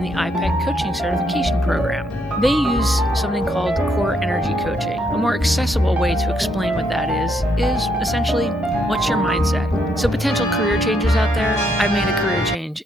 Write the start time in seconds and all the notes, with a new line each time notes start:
Already playing: D#3 F3 G3 A#3 C#4
0.11 F2 D#3 A#3 C#4 G4
0.34 F3 G3 C#4 A5
0.44 D#2 D#3 A#3 C#4 A#5
0.48 G4
0.67 G#5
0.78 C#2 D#3 A#3 C#4 G4 G5
0.99 D#3 A#3 C#4 G4 F5
1.10 D#2 D#3 F3 G3 A#3 C#4 G4 G5
1.33 F5
1.44 C2 D#3 A#3 C#4 G4 D#5
1.65 F3 G3 C#4 D5
1.77 A#1 D#3 A#3 C#4 C#5
1.81 G4
2.10 G#1 D#3 A#3 C#4 G4
2.31 D#6
2.43 A#1 E3 A#3 C#4 G4 C#6
2.63 E3 G3 A#3 C#4 G4 D#6
2.76 C2 E3 A#3 C#4 G4 C6
2.97 E3 A#3 C#4 G4 A5
3.10 C#2 E3 A#3 C#4 G4 G5
3.33 A#4
3.42 E2 E3 A#3 C#4 G4
3.47 C#5
3.66 E5
3.75 F2 A#2 F3 G#3 A#3 C4 D4 G#4
3.80 D5
3.87 D2
3.98 A#1 D#5
4.08 G2 A#2 F3 G#3 D4
4.13 F5
4.29 F3 A#3 D4 G#4 G5
4.42 G#2 A#2 F3 G#3 C4 D4
4.46 G#5
4.53 F2
4.64 D2 C5
4.74 A#2 F3 G#3 D4
4.78 F5
4.98 A#5
5.08 G2 C3 G3 A#3 D4 D#4
5.12 D#4
5.40 D#2 C3 G3 A#3
5.44 D#4
5.73 D2 C3 G3 A#3 C4 D#4 G4
5.96 G5
6.07 C2 C3 G3 A#3 D#4 F5
6.29 D5
6.39 A1 F2 D#3 G3 A3 C4 D#4 D#5
6.63 E5
6.73 A#1 F2 D#3 A3 C4 F5
6.96 G5
7.06 C2 F2 D#3 A3 C4 A5
7.28 C5
7.39 A1 F2 D#3 A3 C4 D#5
7.60 D3 G#3 A#3 F4 G5
7.72 A#1 A#2 F3 G#3 D4 G#5
7.95 G5
8.05 D2 A#2 F3 G#3 D4 F5
8.27 G#3 C4 D4 D#5
8.39 F2 A#2 F3 G#3 D4
8.43 D5
8.63 F5
8.72 D2 A#2 F3 G#3 D4 G#5
8.82 A#1
8.93 G#1 D#3 A#3 C4 G4 C6
9.04 C2 C3 D#3 G3 A#3 D4 D#4
9.09 A#5
9.28 D#6
9.37 D#2 C3 G3 A#3 D#4
9.70 F2 D#3 G3 A3 D4 G4
9.75 D4
10.04 F2 A2 D#3 A3 D4
10.25 F3 G#3 A#3 D4 F4 G#4 D5
10.37 F2 A#2 F3 G#3 D4
10.59 muted upright bass stroke
10.71 D#2 A#2 F3 G#3 D4
11.03 D2 A#2 F3 G#3 D4 F4 G#4 A#4 F5
11.36 C2 A#2 D3 F3 G#3 D4 F4 A#4 D5 G#5
11.56 D3 F3 G#3 F4 A#4 D5 G#5
11.69 A#1 A#2 F3 G#3 D4
11.89 G#3 D4 F4 G4 A#4 D5 G5
12.02 G#1 A#2 F3 G#3 D4
12.22 G#3 D4 F4 G#4 A#4 F5
12.35 A#1 A#2 F3 G#3 D4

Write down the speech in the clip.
the IPEC coaching certification program. They use something called core energy coaching. A more accessible way to explain what that is is essentially what's your mindset? So, potential career changers out there, I made a career change,